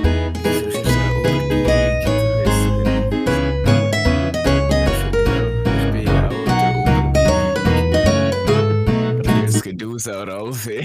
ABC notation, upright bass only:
X:1
M:4/4
L:1/8
Q:"Swing" 1/4=150
K:E
V:1 name="Upright bass" clef=bass
E,,4 B,,,2 C,,2 | B,,,2 A,,,2 G,,,4 | [K:C#m] C,,2 G,,2 E,,2 C,,2 | F,,,2 ^A,,,2 G,,,2 F,,, z |
B,,,2 C,,2 D,,2 E,,2 | F,,2 G,,2 B,,2 A,,2 |]